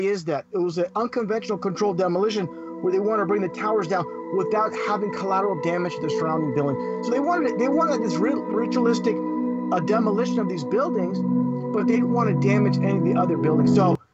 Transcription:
0.20 F#3 B3 B4
0.85 B3
1.14 E4
2.54 A4
6.21 D#4
10.75 C#3
11.60 E4
12.82 G#4

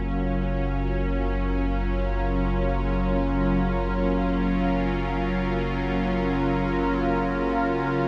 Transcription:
Already playing: F#1 C#3 F#3 A#3 C#4 F4 A#4

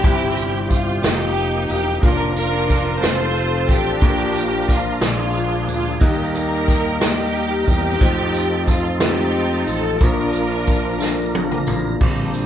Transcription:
Already playing: C4 E4 G4
0.02 G1 G2 C3 G3 C4 E4 G4 E5, kick, closed hi-hat
0.37 closed hi-hat, tambourine
0.70 F4, kick, closed hi-hat, tambourine
1.02 F1 F3 A#3 D#4 F4 G4 D#5, snare, closed hi-hat, tambourine
1.37 closed hi-hat
1.69 E1 G4, closed hi-hat, tambourine
2.01 F1 F3 A#3 D4 F4 A#4 C#5, kick, closed hi-hat
2.11 D5
2.36 D4 F4 A#4, closed hi-hat, tambourine
2.70 kick, snare, closed hi-hat, tambourine
2.99 F1 F3 A3 C4 F4 A4 B4 C5, snare, tambourine
3.03 closed hi-hat
3.10 C5
3.36 closed hi-hat
3.69 A#3 D4 G4, kick, closed hi-hat, tambourine
4.00 A#1 A#2 F3 A#3 D4 F4 A#4 D5, kick, closed hi-hat
4.34 closed hi-hat, tambourine
4.68 F4, kick, snare, closed hi-hat, tambourine
5.01 A#1 A#2 F3 G#3 A#3 D4 F4 G#4 C5, snare, closed hi-hat, tambourine
5.10 D5
5.35 closed hi-hat
5.68 D2, closed hi-hat, tambourine
5.72 F4
6.00 D#2 D#3 G3 A#3 D#4 G4 A#4 D#5, kick, closed hi-hat
6.04 A#3 D#4 G4
6.34 D#4 G4, closed hi-hat, tambourine
6.39 A#4
6.68 kick, snare, closed hi-hat, tambourine
7.01 A#3 D#4 G4 D5, snare, closed hi-hat, tambourine
7.05 A#3 G4
7.10 D#5
7.34 closed hi-hat
7.68 E2 C4 D#4 G4, kick, closed hi-hat, tambourine
7.99 F2 F3 A3 C4 D#4 F4 G#4 C5, kick, closed hi-hat
8.08 A4
8.34 closed hi-hat, tambourine
8.67 kick, snare, closed hi-hat, tambourine
8.71 F4
8.99 G#3 C4 D#4 F4 G4, snare, closed hi-hat, tambourine
9.04 A3 G4
9.33 closed hi-hat
9.67 A1 A4, closed hi-hat, tambourine
10.00 A#1 A#2 F3 A#3 D4 F4 A#4 C5, kick, closed hi-hat
10.05 A#4
10.09 D5
10.33 closed hi-hat, tambourine
10.67 kick, closed hi-hat, tambourine
10.99 A#3 D4 F4 A4, snare, tambourine
11.08 A#4
11.35 high tom
11.51 mid tom
11.67 A1, mid tom, tambourine
12.00 A#1 D3 F3 G3 A#3 C4 D4 G4, kick, crash
12.34 closed hi-hat, tambourine

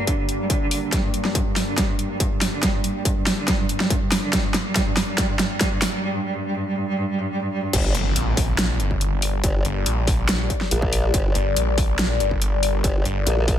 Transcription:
Already playing: G2 G3 A#3 D4
0.07 D3, kick, closed hi-hat
0.18 D3
0.29 D3, closed hi-hat
0.40 G3
0.50 D3, kick, closed hi-hat
0.61 D3
0.71 D3, open hi-hat
0.82 D3
0.92 G3, kick, snare, closed hi-hat
1.04 G2
1.14 G2, closed hi-hat
1.25 G3, snare
1.35 G2, kick, closed hi-hat
1.46 G2
1.56 G2, snare, open hi-hat
1.67 D3
1.78 G3, kick, snare, closed hi-hat
1.89 G2
1.99 G2, closed hi-hat
2.10 G3
2.20 G2, kick, closed hi-hat
2.31 G2
2.41 G2, snare, open hi-hat
2.53 D3
2.63 G3, kick, snare, closed hi-hat
2.74 G2
2.84 G2, closed hi-hat
2.95 G3
3.05 G2, kick, closed hi-hat
3.16 G2
3.27 G2, snare, open hi-hat
3.38 D3
3.48 G3, kick, snare, closed hi-hat
3.59 G2
3.69 G2, closed hi-hat
3.80 G3, snare
3.90 G2, kick, closed hi-hat
4.02 G2
4.12 G2, snare, open hi-hat
4.23 D3
4.33 G3, kick, snare, closed hi-hat
4.44 G2
4.54 G2, snare, closed hi-hat
4.65 G3
4.75 G3, kick, snare, closed hi-hat
4.87 G2
4.97 G2, snare, open hi-hat
5.08 G3
5.18 G3, kick, snare, closed hi-hat
5.29 G2
5.39 G2, snare, closed hi-hat
5.50 G3
5.61 G3, kick, snare, closed hi-hat
5.72 G2
5.82 G2, snare, open hi-hat
5.93 G3
6.03 G3
6.14 G2
6.25 G3
6.36 G2
6.46 G3
6.57 G2
6.67 G3
6.78 G2
6.88 G3
6.99 G2
7.10 G3
7.21 G2
7.31 G3
7.42 G2
7.52 G3
7.63 G2
7.73 G1 G3 G4 A#4 D5, kick, closed hi-hat, crash, impact
7.95 G1, closed hi-hat
8.16 A#1, closed hi-hat
8.37 kick, open hi-hat
8.58 snare, closed hi-hat
8.80 G1, closed hi-hat
8.91 kick
9.01 closed hi-hat
9.22 open hi-hat
9.44 G1, kick, closed hi-hat
9.65 G1, closed hi-hat
9.86 A#1, closed hi-hat
10.07 kick, open hi-hat
10.29 snare, closed hi-hat
10.50 kick, closed hi-hat
10.61 snare
10.71 A#1, closed hi-hat
10.82 kick
10.93 open hi-hat
11.14 G1, kick, closed hi-hat
11.35 G1, closed hi-hat
11.56 A#1, closed hi-hat
11.78 kick, open hi-hat
11.99 snare, closed hi-hat
12.20 G1, closed hi-hat
12.31 kick
12.42 closed hi-hat
12.63 open hi-hat
12.84 G1, kick, closed hi-hat
13.05 G1, closed hi-hat
13.27 A#1, closed hi-hat
13.48 kick, open hi-hat

